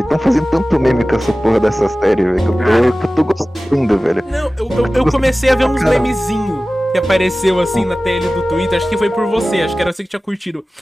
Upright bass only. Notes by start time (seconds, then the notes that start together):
0.04 C2
2.37 F2
3.92 D#2
4.30 C2
4.69 A#1
5.85 A1
7.02 F1
8.97 muted upright bass stroke
9.36 D2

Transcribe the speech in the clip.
E tão fazendo tanto meme com essa porra dessa série, velho, que, eu tô, que eu tô gostando, velho. Não, eu, eu, eu comecei a ver uns memezinhos que apareceu assim hum. na tele do Twitter. Acho que foi por você, acho que era você que tinha curtido.